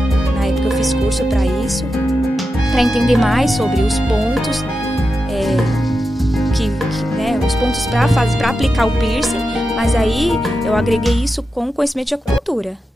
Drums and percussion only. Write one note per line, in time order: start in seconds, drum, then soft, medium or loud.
0.11 kick loud
0.11 shaker medium
0.26 shaker soft
0.41 shaker medium
0.56 shaker soft
0.71 cross-stick loud
0.71 shaker medium
0.86 cross-stick soft
0.86 shaker soft
1.01 kick medium
1.01 shaker soft
1.17 shaker medium
1.32 kick medium
1.32 shaker medium
1.48 shaker soft
1.63 shaker soft
1.77 shaker soft
1.93 shaker medium
2.08 shaker soft
2.24 shaker soft
2.39 snare medium
2.39 shaker soft
2.54 kick loud
2.54 shaker medium
2.69 shaker soft
2.85 shaker medium
3.00 shaker soft
3.15 cross-stick loud
3.15 shaker medium
3.31 shaker soft
3.62 shaker medium
3.75 kick medium
3.75 shaker medium
3.92 shaker soft
4.06 kick medium
4.21 shaker soft
4.37 cross-stick loud
4.37 shaker medium
4.52 shaker soft
4.83 shaker soft
4.98 kick loud
4.98 shaker medium
5.13 shaker soft
5.29 shaker soft
5.44 shaker medium
5.59 cross-stick loud
5.59 shaker medium
5.74 shaker medium
6.05 shaker soft
6.19 kick medium
6.19 shaker medium
6.36 shaker soft
6.50 kick medium
6.66 shaker soft
6.81 cross-stick loud
6.81 shaker medium
6.96 shaker soft
7.27 shaker soft
7.41 kick loud
7.41 shaker medium
7.57 shaker soft
7.73 shaker medium
7.87 shaker medium
8.02 cross-stick loud
8.02 shaker medium
8.18 shaker soft
8.48 shaker medium
8.62 kick medium
8.62 shaker medium
8.79 shaker medium
8.93 kick medium
9.08 shaker medium
9.23 cross-stick loud
9.23 shaker medium
9.39 shaker soft
9.69 shaker soft
9.84 kick loud
9.84 shaker medium
9.99 shaker soft
10.16 shaker medium
10.30 shaker medium
10.45 cross-stick loud
10.45 shaker medium
10.61 shaker medium
10.91 shaker medium
11.06 kick loud
11.06 snare medium
12.28 kick loud
12.28 shaker medium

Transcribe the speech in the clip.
No- na época eu fiz curso para isso, para entender mais sobre os pontos, é, que, que, né? Os pontos para aplicar o piercing. Mas aí eu agreguei isso com conhecimento de acupuntura.